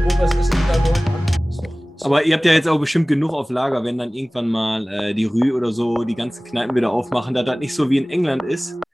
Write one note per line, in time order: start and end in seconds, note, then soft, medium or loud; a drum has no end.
0.00 0.51 F1 loud
0.00 1.36 F4 medium
0.00 1.40 G#5 medium
0.10 closed hi-hat medium
0.31 finger snap medium
0.31 closed hi-hat medium
0.52 0.95 G1 loud
0.52 finger snap medium
0.52 snare loud
0.52 clap medium
0.52 closed hi-hat medium
0.74 closed hi-hat medium
0.74 high tom medium
0.85 closed hi-hat soft
0.95 closed hi-hat medium
0.95 mid tom medium
1.07 mid tom medium
1.28 closed hi-hat medium
1.28 mid tom medium
1.33 closed hi-hat medium
1.37 8.84 F4 medium
1.37 4.80 F5 medium
1.59 finger snap soft
2.02 finger snap soft
2.55 finger snap medium
3.29 finger snap soft
3.72 finger snap soft
4.78 8.21 G#5 medium
4.99 finger snap soft
5.42 finger snap soft
5.96 finger snap medium
6.70 finger snap soft
7.12 finger snap medium
8.19 8.84 F5 medium
8.40 finger snap medium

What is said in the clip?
Rot-Weiß Essen wieder erneut an. Ist doch, ist Aber ihr habt ja jetzt auch bestimmt genug auf Lager, wenn dann irgendwann mal die Rue oder so die ganzen Kneipen wieder aufmachen, da das nicht so wie in England ist.